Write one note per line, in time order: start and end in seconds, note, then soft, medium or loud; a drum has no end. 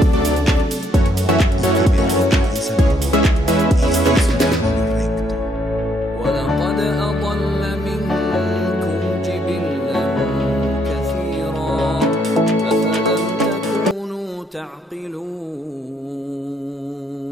0.00 0.11 D2 loud
0.00 0.11 F#3 medium
0.00 0.92 F#3 medium
0.00 0.11 A3 medium
0.00 2.75 A3 medium
0.00 0.11 D4 medium
0.00 0.92 D4 medium
0.00 0.11 A4 medium
0.00 0.90 A4 medium
0.00 0.11 D5 loud
0.00 0.92 D5 medium
0.00 kick loud
0.00 closed hi-hat medium
0.00 ride medium
0.00 cabasa soft
0.13 0.46 D2 medium
0.13 0.33 F#3 medium
0.13 0.33 A3 medium
0.13 0.33 D4 medium
0.13 0.33 A4 medium
0.13 0.33 D5 medium
0.13 closed hi-hat soft
0.25 open hi-hat loud
0.25 ride medium
0.25 cabasa medium
0.36 closed hi-hat soft
0.36 cabasa soft
0.48 0.58 D2 loud
0.48 0.60 F#3 loud
0.48 0.60 A3 medium
0.48 0.60 D4 medium
0.48 0.60 A4 medium
0.48 0.60 D5 loud
0.48 kick loud
0.48 clap loud
0.48 closed hi-hat medium
0.48 ride medium
0.48 cabasa soft
0.60 closed hi-hat soft
0.71 open hi-hat medium
0.71 ride medium
0.71 cabasa medium
0.83 closed hi-hat soft
0.83 cabasa soft
0.94 1.26 F#2 loud
0.94 1.07 E3 loud
0.94 4.60 E3 medium
0.94 1.07 A3 medium
0.94 1.07 C#4 medium
0.94 3.68 C#4 medium
0.94 1.07 F#4 loud
0.94 2.77 F#4 medium
0.94 1.07 C#5 loud
0.94 3.68 C#5 medium
0.94 kick loud
0.94 closed hi-hat medium
0.94 ride medium
0.94 cabasa soft
1.06 closed hi-hat soft
1.17 open hi-hat loud
1.17 ride medium
1.17 cabasa medium
1.29 1.61 F#2 medium
1.29 1.49 E3 loud
1.29 1.49 A3 medium
1.29 1.49 C#4 medium
1.29 1.49 F#4 medium
1.29 1.49 E5 loud
1.29 closed hi-hat soft
1.29 cabasa soft
1.40 kick loud
1.40 clap loud
1.40 closed hi-hat medium
1.40 ride medium
1.40 cabasa soft
1.52 closed hi-hat soft
1.63 1.96 F#2 loud
1.63 1.95 E3 medium
1.63 1.95 A3 medium
1.63 1.95 C#4 medium
1.63 1.95 F#4 medium
1.63 1.95 C#5 medium
1.63 open hi-hat medium
1.63 ride medium
1.63 cabasa medium
1.75 closed hi-hat soft
1.75 cabasa soft
1.86 kick loud
1.86 closed hi-hat medium
1.86 ride medium
1.86 cabasa soft
1.98 2.30 F#2 loud
1.98 2.18 E3 medium
1.98 2.18 A3 medium
1.98 2.18 C#4 medium
1.98 2.18 F#4 medium
1.98 2.18 C#5 medium
1.98 closed hi-hat soft
2.10 open hi-hat loud
2.10 ride medium
2.10 cabasa medium
2.21 closed hi-hat soft
2.21 cabasa soft
2.32 2.43 F#2 loud
2.32 2.45 E3 loud
2.32 2.45 A3 loud
2.32 2.45 C#4 medium
2.32 2.45 F#4 medium
2.32 2.45 C#5 loud
2.32 kick loud
2.32 clap loud
2.32 closed hi-hat medium
2.32 ride medium
2.32 cabasa soft
2.44 closed hi-hat soft
2.56 open hi-hat medium
2.56 ride medium
2.56 cabasa medium
2.67 closed hi-hat soft
2.67 cabasa soft
2.79 3.11 C#2 loud
2.79 2.91 E3 loud
2.79 3.70 G#3 medium
2.79 2.91 G#3 medium
2.79 2.91 C#4 medium
2.79 2.91 G#4 medium
2.79 4.61 G#4 medium
2.79 2.91 C#5 loud
2.79 kick loud
2.79 closed hi-hat medium
2.79 ride medium
2.79 cabasa soft
2.90 closed hi-hat soft
3.02 open hi-hat loud
3.02 ride medium
3.02 cabasa medium
3.13 3.46 C#2 loud
3.13 3.33 E3 loud
3.13 3.33 G#3 loud
3.13 3.33 C#4 loud
3.13 3.33 G#4 loud
3.13 3.33 E5 loud
3.13 closed hi-hat soft
3.13 cabasa soft
3.25 kick loud
3.25 clap loud
3.25 closed hi-hat medium
3.25 ride medium
3.25 cabasa soft
3.36 closed hi-hat soft
3.48 3.80 E2 loud
3.48 3.80 G#3 medium
3.48 3.80 C#4 medium
3.48 3.80 E4 medium
3.48 3.80 B4 medium
3.48 3.80 E5 medium
3.48 open hi-hat medium
3.48 ride medium
3.48 cabasa medium
3.59 closed hi-hat soft
3.59 cabasa soft
3.71 4.62 B3 medium
3.71 4.62 C#4 medium
3.71 4.62 C#5 medium
3.71 kick loud
3.71 closed hi-hat medium
3.71 ride medium
3.71 cabasa soft
3.82 4.03 E2 loud
3.82 4.03 G#3 medium
3.82 4.03 C#4 medium
3.82 4.03 E4 medium
3.82 4.03 B4 medium
3.82 4.03 E5 medium
3.82 closed hi-hat soft
3.94 open hi-hat loud
3.94 ride medium
3.94 cabasa medium
4.05 4.38 E2 medium
4.05 4.37 G#3 medium
4.05 4.37 C#4 medium
4.05 4.37 E4 medium
4.05 4.37 B4 medium
4.05 4.37 C#5 medium
4.05 clap soft
4.05 closed hi-hat soft
4.05 cabasa soft
4.17 kick loud
4.17 snare medium
4.17 clap loud
4.17 closed hi-hat medium
4.17 ride medium
4.17 cabasa soft
4.29 snare medium
4.29 closed hi-hat soft
4.40 4.61 E2 loud
4.40 4.53 G#3 medium
4.40 4.53 C#4 medium
4.40 4.53 E4 medium
4.40 4.53 B4 medium
4.40 4.53 G#5 medium
4.40 snare medium
4.40 open hi-hat loud
4.40 ride medium
4.40 cabasa medium
4.52 snare medium
4.52 closed hi-hat soft
4.52 cabasa soft
4.62 6.46 A1 medium
4.62 6.21 A2 medium
4.62 6.46 E3 medium
4.62 6.22 A3 medium
4.62 6.46 A3 medium
4.62 6.46 C#4 medium
4.62 6.22 C#4 medium
4.62 6.22 E4 medium
4.62 8.29 A4 medium
4.62 6.46 C#5 medium
4.62 6.23 C#5 medium
4.62 crash medium
4.62 sub drop medium
4.86 open hi-hat loud
5.09 closed hi-hat medium
5.21 closed hi-hat soft
5.32 open hi-hat medium
5.44 closed hi-hat soft
5.56 closed hi-hat medium
5.67 closed hi-hat soft
5.79 open hi-hat loud
5.90 closed hi-hat soft
6.02 closed hi-hat medium
6.13 closed hi-hat soft
6.24 6.45 D3 medium
6.24 6.45 A3 medium
6.24 6.45 C#4 medium
6.24 6.45 E4 medium
6.24 6.45 C#5 medium
6.24 open hi-hat medium
6.36 closed hi-hat soft
6.47 8.30 D2 medium
6.47 8.06 D3 medium
6.47 8.31 F#3 medium
6.47 8.06 A3 medium
6.47 10.13 A3 medium
6.47 8.07 D4 medium
6.47 8.31 D4 medium
6.47 8.07 F#4 medium
6.47 8.31 D5 medium
6.47 8.07 D5 medium
6.47 closed hi-hat medium
6.59 closed hi-hat soft
6.71 open hi-hat loud
6.83 closed hi-hat soft
6.94 closed hi-hat medium
7.06 closed hi-hat soft
7.17 open hi-hat medium
7.40 closed hi-hat medium
7.52 closed hi-hat soft
7.63 open hi-hat loud
7.75 closed hi-hat soft
7.86 closed hi-hat medium
7.98 closed hi-hat soft
8.09 8.30 A3 medium
8.09 8.30 D4 medium
8.09 8.30 F#4 medium
8.09 8.30 D5 medium
8.09 open hi-hat medium
8.21 closed hi-hat soft
8.31 10.15 F#2 medium
8.31 11.98 E3 medium
8.31 9.91 A3 medium
8.31 11.98 C#4 medium
8.31 9.91 E4 medium
8.31 10.15 F#4 medium
8.31 9.92 F#4 medium
8.31 10.15 C#5 medium
8.31 9.92 C#5 medium
8.31 closed hi-hat medium
8.44 closed hi-hat soft
8.56 open hi-hat loud
8.67 closed hi-hat soft
8.79 closed hi-hat medium
8.90 closed hi-hat soft
9.02 open hi-hat medium
9.13 closed hi-hat soft
9.25 closed hi-hat medium
9.37 closed hi-hat soft
9.48 open hi-hat loud
9.60 closed hi-hat soft
9.71 closed hi-hat medium
9.83 closed hi-hat soft
9.94 10.14 A3 medium
9.94 10.14 E4 medium
9.94 10.14 F#4 medium
9.94 10.15 C#5 loud
9.94 open hi-hat medium
10.06 closed hi-hat soft
10.16 11.99 C#2 medium
10.16 11.64 C#3 medium
10.16 11.65 G#3 medium
10.16 12.00 G#3 medium
10.16 11.65 C#4 medium
10.16 11.65 E4 medium
10.16 12.00 G#4 medium
10.16 12.00 C#5 medium
10.16 11.65 C#5 loud
10.16 closed hi-hat medium
10.29 closed hi-hat soft
10.40 open hi-hat loud
10.52 closed hi-hat soft
10.63 closed hi-hat medium
10.75 closed hi-hat soft
10.86 open hi-hat medium
10.98 closed hi-hat soft
11.09 closed hi-hat medium
11.21 closed hi-hat soft
11.32 open hi-hat loud
11.44 closed hi-hat soft
11.56 closed hi-hat medium
11.67 11.76 C#3 medium
11.67 11.76 G#3 medium
11.67 11.76 C#4 medium
11.67 11.76 E4 medium
11.67 11.76 C#5 medium
11.67 closed hi-hat soft
11.78 11.99 G#3 medium
11.78 11.99 C#4 medium
11.78 11.99 E4 medium
11.78 11.99 C#5 medium
11.78 open hi-hat medium
11.90 closed hi-hat soft
12.00 12.34 A1 loud
12.00 13.60 A2 medium
12.00 13.60 E3 medium
12.00 12.14 E3 medium
12.00 13.60 A3 medium
12.00 12.14 A3 medium
12.00 12.14 C#4 medium
12.00 13.61 C#4 medium
12.00 13.91 A4 medium
12.00 12.14 A4 medium
12.00 13.61 A4 loud
12.00 13.84 C#5 medium
12.00 12.14 C#5 loud
12.00 13.84 E5 medium
12.00 13.84 C#6 medium
12.00 clap soft
12.00 closed hi-hat medium
12.13 closed hi-hat soft
12.25 open hi-hat loud
12.36 12.69 A1 medium
12.36 12.56 E3 loud
12.36 12.56 A3 medium
12.36 12.56 C#4 medium
12.36 12.56 A4 medium
12.36 12.56 E5 loud
12.36 closed hi-hat soft
12.48 clap soft
12.48 closed hi-hat medium
12.59 closed hi-hat soft
12.71 13.03 A1 medium
12.71 13.03 E3 medium
12.71 13.03 A3 medium
12.71 13.03 C#4 medium
12.71 13.03 A4 medium
12.71 13.03 C#5 medium
12.71 open hi-hat medium
12.83 closed hi-hat soft
12.94 clap soft
12.94 closed hi-hat medium
13.06 13.38 A1 medium
13.06 13.26 E3 medium
13.06 13.26 A3 medium
13.06 13.26 C#4 medium
13.06 13.26 A4 medium
13.06 13.26 C#5 medium
13.06 closed hi-hat soft
13.17 open hi-hat loud
13.29 closed hi-hat soft
13.40 13.50 A1 medium
13.40 13.53 E3 medium
13.40 13.53 A3 medium
13.40 13.53 C#4 medium
13.40 13.53 A4 medium
13.40 13.53 C#5 loud
13.40 clap medium
13.40 closed hi-hat medium
13.52 closed hi-hat soft
13.63 13.83 E3 medium
13.63 13.83 A3 medium
13.63 13.84 C#4 medium
13.63 13.84 A4 loud
13.63 open hi-hat medium
13.75 closed hi-hat soft
13.85 13.91 D2 medium
13.85 13.91 F#3 medium
13.85 13.91 A3 medium
13.85 13.91 D4 medium
13.85 13.91 A4 medium
13.85 13.91 A4 loud
13.85 13.91 D5 loud
13.85 13.91 D5 medium
13.85 13.91 F#5 medium
13.85 13.91 D6 medium
13.85 clap soft
13.85 closed hi-hat medium